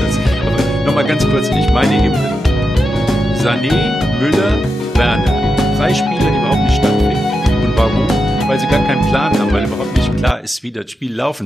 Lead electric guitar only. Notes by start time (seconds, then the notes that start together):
Already playing: D#5
0.27 C#5
0.33 D#5
0.42 C#5
1.06 D#5
1.52 F#5
1.83 F#5
2.45 D#5
2.76 C#5
3.56 D#5
3.70 F#5
4.02 D#5
4.96 G#5
5.28 F#5
6.07 G#5
6.22 G#5
6.54 F#5
7.33 G#5
7.49 D#5
7.79 C#5
8.11 F#5
8.42 G#5
9.96 D#5
10.26 C#5